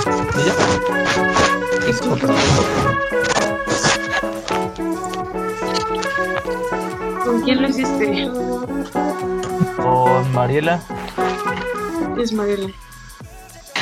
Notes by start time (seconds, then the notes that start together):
0.06 F#3 D4 A4 B4
0.28 A#4
0.34 F#3 D4 B4
0.62 F#3 D4 B4
0.89 F#3 D4 G#4 C#5
1.16 F#3 D4 A4
1.44 F#3 D4 B4
1.61 B4
1.72 F#3 D4 B4
2.00 F#3 D4 A4 C#5
2.28 G#3 E4 G#4 C#5
2.56 G#3 E4 C#5
2.84 G#3 E4 C#5
3.11 G#3 E4 B4 C#5
3.35 D5
3.39 G#3 E4 C#5
3.67 G#3 E4 B4
3.95 G#3 E4 C#5
4.23 G#3 E4 C#5
4.51 F#3 E4 A4
4.78 F#3 E4 A4
4.94 F#4
5.05 F#3 E4 A4
5.33 F#3 E4 A4
5.62 F#3 E4 A4 B4
5.90 F#3 E4 A4
6.05 C#5
6.18 F#3 E4 F#4
6.45 F#3 E4 A4 B4
6.72 F#3 E4 A4
6.88 F#4
7.00 F#3 E4 A4
7.16 F#4
7.28 F#3 E4 A4
7.43 C#4
7.56 F#3 C#4 E4 A4
7.71 A3
7.83 F#3 C#4 E4 A4
8.11 F#3 E4 A4
8.26 B3
8.39 F#3 E4 F#4
8.67 F#3 C#4 E4 A4
8.95 F#3 B3 D4 G#4
9.11 F#4
9.22 F#3 B3 F#4
9.50 F#3 B3 F#4
9.78 F#3 B3 E4
10.06 F#3 B3 B4
10.34 F#3 B3 G#4
10.62 F#3 B3 G#4
10.89 F#3 B3 G#4
11.18 F#3 B3 F#4 G#4
11.45 F#3 B3 G#4 B4
11.60 B4
11.73 F#3 B3 G#4
11.89 E4
12.01 F#3 B3 D4 F#4
12.16 G#4